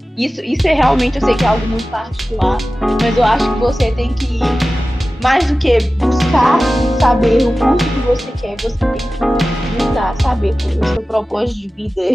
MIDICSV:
0, 0, Header, 1, 4, 480
1, 0, Start_track
1, 0, Tempo, 800000
1, 361, Time_signature, 4, 2, 24, 8
1, 6583, End_track
2, 0, Start_track
2, 0, Title_t, "Tine electric piano"
2, 0, Program_c, 0, 4
2, 730, Note_on_c, 0, 57, 82
2, 733, Note_on_c, 0, 61, 72
2, 736, Note_on_c, 0, 66, 79
2, 740, Note_on_c, 0, 68, 95
2, 794, Note_off_c, 0, 57, 0
2, 795, Note_off_c, 0, 61, 0
2, 797, Note_off_c, 0, 66, 0
2, 799, Note_off_c, 0, 68, 0
2, 1450, Note_on_c, 0, 57, 70
2, 1450, Note_on_c, 0, 61, 68
2, 1455, Note_on_c, 0, 66, 67
2, 1459, Note_on_c, 0, 71, 76
2, 1514, Note_off_c, 0, 57, 0
2, 1514, Note_off_c, 0, 61, 0
2, 1516, Note_off_c, 0, 66, 0
2, 1518, Note_off_c, 0, 71, 0
2, 1687, Note_on_c, 0, 57, 82
2, 1691, Note_on_c, 0, 61, 74
2, 1694, Note_on_c, 0, 66, 76
2, 1698, Note_on_c, 0, 68, 93
2, 1790, Note_off_c, 0, 57, 0
2, 1792, Note_off_c, 0, 61, 0
2, 1794, Note_off_c, 0, 66, 0
2, 1796, Note_off_c, 0, 68, 0
2, 2035, Note_on_c, 0, 57, 80
2, 2037, Note_on_c, 0, 61, 72
2, 2041, Note_on_c, 0, 66, 75
2, 2043, Note_on_c, 0, 68, 86
2, 2114, Note_off_c, 0, 57, 0
2, 2115, Note_off_c, 0, 61, 0
2, 2117, Note_off_c, 0, 66, 0
2, 2118, Note_off_c, 0, 68, 0
2, 2645, Note_on_c, 0, 59, 82
2, 2649, Note_on_c, 0, 61, 73
2, 2651, Note_on_c, 0, 63, 69
2, 2655, Note_on_c, 0, 68, 84
2, 2712, Note_off_c, 0, 59, 0
2, 2714, Note_off_c, 0, 61, 0
2, 2714, Note_off_c, 0, 63, 0
2, 2716, Note_off_c, 0, 68, 0
2, 3607, Note_on_c, 0, 59, 72
2, 3609, Note_on_c, 0, 61, 70
2, 3614, Note_on_c, 0, 63, 73
2, 3617, Note_on_c, 0, 66, 82
2, 3818, Note_off_c, 0, 59, 0
2, 3819, Note_off_c, 0, 61, 0
2, 3821, Note_off_c, 0, 63, 0
2, 3823, Note_off_c, 0, 66, 0
2, 3847, Note_on_c, 0, 59, 90
2, 3850, Note_on_c, 0, 61, 74
2, 3853, Note_on_c, 0, 63, 80
2, 3857, Note_on_c, 0, 68, 94
2, 3932, Note_off_c, 0, 59, 0
2, 3934, Note_off_c, 0, 61, 0
2, 3935, Note_off_c, 0, 63, 0
2, 3937, Note_off_c, 0, 68, 0
2, 3949, Note_on_c, 0, 58, 84
2, 3954, Note_on_c, 0, 60, 80
2, 3961, Note_on_c, 0, 63, 78
2, 3967, Note_on_c, 0, 72, 93
2, 4534, Note_off_c, 0, 58, 0
2, 4537, Note_off_c, 0, 60, 0
2, 4541, Note_off_c, 0, 63, 0
2, 4544, Note_off_c, 0, 72, 0
2, 4562, Note_on_c, 0, 58, 89
2, 4564, Note_on_c, 0, 60, 81
2, 4570, Note_on_c, 0, 63, 80
2, 4571, Note_on_c, 0, 68, 98
2, 4630, Note_off_c, 0, 58, 0
2, 4631, Note_off_c, 0, 60, 0
2, 4634, Note_off_c, 0, 63, 0
2, 4634, Note_off_c, 0, 68, 0
2, 5287, Note_on_c, 0, 58, 72
2, 5290, Note_on_c, 0, 60, 64
2, 5294, Note_on_c, 0, 63, 62
2, 5295, Note_on_c, 0, 72, 82
2, 5352, Note_off_c, 0, 58, 0
2, 5354, Note_off_c, 0, 60, 0
2, 5356, Note_off_c, 0, 63, 0
2, 5357, Note_off_c, 0, 72, 0
2, 5528, Note_on_c, 0, 58, 90
2, 5531, Note_on_c, 0, 60, 75
2, 5534, Note_on_c, 0, 63, 74
2, 5537, Note_on_c, 0, 68, 89
2, 5631, Note_off_c, 0, 58, 0
2, 5632, Note_off_c, 0, 60, 0
2, 5634, Note_off_c, 0, 63, 0
2, 5635, Note_off_c, 0, 68, 0
2, 5870, Note_on_c, 0, 58, 82
2, 5875, Note_on_c, 0, 60, 70
2, 5878, Note_on_c, 0, 63, 75
2, 5881, Note_on_c, 0, 68, 86
2, 5952, Note_off_c, 0, 58, 0
2, 5954, Note_off_c, 0, 60, 0
2, 5956, Note_off_c, 0, 63, 0
2, 5957, Note_off_c, 0, 68, 0
2, 6486, Note_on_c, 0, 56, 78
2, 6490, Note_on_c, 0, 61, 71
2, 6493, Note_on_c, 0, 66, 73
2, 6496, Note_on_c, 0, 71, 85
2, 6552, Note_off_c, 0, 56, 0
2, 6554, Note_off_c, 0, 61, 0
2, 6555, Note_off_c, 0, 66, 0
2, 6557, Note_off_c, 0, 71, 0
2, 6583, End_track
3, 0, Start_track
3, 0, Title_t, "Sub bass"
3, 0, Program_c, 1, 38
3, 358, Note_on_c, 1, 30, 95
3, 1059, Note_off_c, 1, 30, 0
3, 1322, Note_on_c, 1, 28, 84
3, 2260, Note_off_c, 1, 28, 0
3, 2281, Note_on_c, 1, 35, 93
3, 2980, Note_off_c, 1, 35, 0
3, 3246, Note_on_c, 1, 37, 94
3, 3829, Note_off_c, 1, 37, 0
3, 3965, Note_on_c, 1, 33, 74
3, 4177, Note_off_c, 1, 33, 0
3, 4202, Note_on_c, 1, 32, 94
3, 4900, Note_off_c, 1, 32, 0
3, 5163, Note_on_c, 1, 27, 87
3, 6101, Note_off_c, 1, 27, 0
3, 6120, Note_on_c, 1, 37, 96
3, 6583, Note_off_c, 1, 37, 0
3, 6583, End_track
4, 0, Start_track
4, 0, Title_t, "Drums"
4, 357, Note_on_c, 9, 36, 105
4, 357, Note_on_c, 9, 42, 77
4, 417, Note_off_c, 9, 36, 0
4, 417, Note_off_c, 9, 42, 0
4, 497, Note_on_c, 9, 38, 48
4, 557, Note_off_c, 9, 38, 0
4, 596, Note_on_c, 9, 42, 58
4, 656, Note_off_c, 9, 42, 0
4, 833, Note_on_c, 9, 42, 81
4, 842, Note_on_c, 9, 38, 103
4, 893, Note_off_c, 9, 42, 0
4, 902, Note_off_c, 9, 38, 0
4, 1075, Note_on_c, 9, 42, 59
4, 1135, Note_off_c, 9, 42, 0
4, 1316, Note_on_c, 9, 42, 77
4, 1376, Note_off_c, 9, 42, 0
4, 1449, Note_on_c, 9, 36, 81
4, 1509, Note_off_c, 9, 36, 0
4, 1557, Note_on_c, 9, 42, 61
4, 1617, Note_off_c, 9, 42, 0
4, 1796, Note_on_c, 9, 42, 76
4, 1805, Note_on_c, 9, 38, 103
4, 1856, Note_off_c, 9, 42, 0
4, 1865, Note_off_c, 9, 38, 0
4, 1941, Note_on_c, 9, 38, 38
4, 2001, Note_off_c, 9, 38, 0
4, 2039, Note_on_c, 9, 42, 58
4, 2099, Note_off_c, 9, 42, 0
4, 2280, Note_on_c, 9, 42, 79
4, 2281, Note_on_c, 9, 36, 106
4, 2340, Note_off_c, 9, 42, 0
4, 2341, Note_off_c, 9, 36, 0
4, 2522, Note_on_c, 9, 42, 61
4, 2581, Note_off_c, 9, 42, 0
4, 2665, Note_on_c, 9, 38, 39
4, 2725, Note_off_c, 9, 38, 0
4, 2761, Note_on_c, 9, 42, 83
4, 2770, Note_on_c, 9, 38, 114
4, 2821, Note_off_c, 9, 42, 0
4, 2830, Note_off_c, 9, 38, 0
4, 3002, Note_on_c, 9, 36, 80
4, 3003, Note_on_c, 9, 42, 59
4, 3062, Note_off_c, 9, 36, 0
4, 3063, Note_off_c, 9, 42, 0
4, 3133, Note_on_c, 9, 42, 38
4, 3193, Note_off_c, 9, 42, 0
4, 3242, Note_on_c, 9, 42, 76
4, 3302, Note_off_c, 9, 42, 0
4, 3479, Note_on_c, 9, 42, 60
4, 3539, Note_off_c, 9, 42, 0
4, 3721, Note_on_c, 9, 42, 73
4, 3730, Note_on_c, 9, 38, 105
4, 3781, Note_off_c, 9, 42, 0
4, 3790, Note_off_c, 9, 38, 0
4, 3862, Note_on_c, 9, 38, 40
4, 3922, Note_off_c, 9, 38, 0
4, 3960, Note_on_c, 9, 46, 71
4, 4020, Note_off_c, 9, 46, 0
4, 4200, Note_on_c, 9, 36, 105
4, 4201, Note_on_c, 9, 42, 79
4, 4260, Note_off_c, 9, 36, 0
4, 4261, Note_off_c, 9, 42, 0
4, 4340, Note_on_c, 9, 38, 47
4, 4400, Note_off_c, 9, 38, 0
4, 4439, Note_on_c, 9, 42, 58
4, 4499, Note_off_c, 9, 42, 0
4, 4676, Note_on_c, 9, 42, 82
4, 4685, Note_on_c, 9, 38, 108
4, 4736, Note_off_c, 9, 42, 0
4, 4745, Note_off_c, 9, 38, 0
4, 4915, Note_on_c, 9, 42, 61
4, 4975, Note_off_c, 9, 42, 0
4, 5153, Note_on_c, 9, 42, 71
4, 5213, Note_off_c, 9, 42, 0
4, 5287, Note_on_c, 9, 36, 88
4, 5347, Note_off_c, 9, 36, 0
4, 5396, Note_on_c, 9, 42, 59
4, 5456, Note_off_c, 9, 42, 0
4, 5637, Note_on_c, 9, 42, 77
4, 5646, Note_on_c, 9, 38, 109
4, 5697, Note_off_c, 9, 42, 0
4, 5706, Note_off_c, 9, 38, 0
4, 5778, Note_on_c, 9, 38, 42
4, 5838, Note_off_c, 9, 38, 0
4, 5877, Note_on_c, 9, 42, 61
4, 5937, Note_off_c, 9, 42, 0
4, 6117, Note_on_c, 9, 42, 75
4, 6118, Note_on_c, 9, 36, 101
4, 6177, Note_off_c, 9, 42, 0
4, 6178, Note_off_c, 9, 36, 0
4, 6357, Note_on_c, 9, 42, 60
4, 6417, Note_off_c, 9, 42, 0
4, 6498, Note_on_c, 9, 38, 41
4, 6558, Note_off_c, 9, 38, 0
4, 6583, End_track
0, 0, End_of_file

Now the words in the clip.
Isso, isso é realmente, eu sei que é algo muito particular, mas eu acho que você tem que, mais do que buscar saber o curso que você quer, você tem que buscar saber qual é o seu propósito de vida.